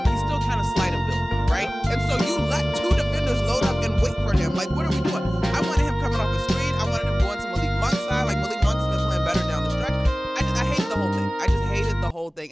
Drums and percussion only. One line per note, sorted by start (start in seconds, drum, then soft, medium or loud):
0.05 kick loud
0.05 closed hi-hat medium
0.41 closed hi-hat medium
0.76 snare loud
0.76 closed hi-hat medium
0.76 tambourine loud
1.12 closed hi-hat medium
1.48 kick medium
1.48 closed hi-hat medium
1.84 closed hi-hat medium
2.19 snare loud
2.19 closed hi-hat medium
2.19 tambourine loud
2.55 closed hi-hat medium
2.76 snare soft
2.91 kick loud
2.91 closed hi-hat medium
3.27 closed hi-hat medium
3.62 snare medium
3.62 closed hi-hat medium
3.62 tambourine loud
3.98 kick medium
3.98 closed hi-hat medium
4.34 kick medium
4.34 snare medium
4.54 snare medium
4.90 snare medium
5.07 snare medium
5.43 snare medium
5.62 snare medium
5.77 kick loud
5.77 closed hi-hat medium
6.13 closed hi-hat medium
6.48 snare loud
6.48 closed hi-hat medium
6.48 tambourine medium
6.84 closed hi-hat medium
7.20 kick medium
7.20 closed hi-hat medium
7.56 closed hi-hat medium
7.91 snare loud
7.91 closed hi-hat medium
7.91 tambourine loud
8.27 closed hi-hat medium
8.62 kick loud
8.62 closed hi-hat medium
8.98 closed hi-hat medium
9.34 snare loud
9.34 closed hi-hat medium
9.34 tambourine loud
9.70 closed hi-hat medium
10.05 kick medium
10.05 closed hi-hat medium
10.41 closed hi-hat medium
10.77 snare loud
10.77 closed hi-hat medium
10.77 tambourine medium
11.13 closed hi-hat medium
11.48 kick loud
11.48 closed hi-hat medium
11.84 closed hi-hat medium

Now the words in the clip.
He's still kind of slight of built, right? Yep. And so you let two defenders load up and wait for him. Like, what are we doing? I wanted him coming off a screen. I wanted him going to Malik Monk's side. Like Malik Monk has been playing better down the stretch. I just I hated the whole thing. I just hated the whole thing.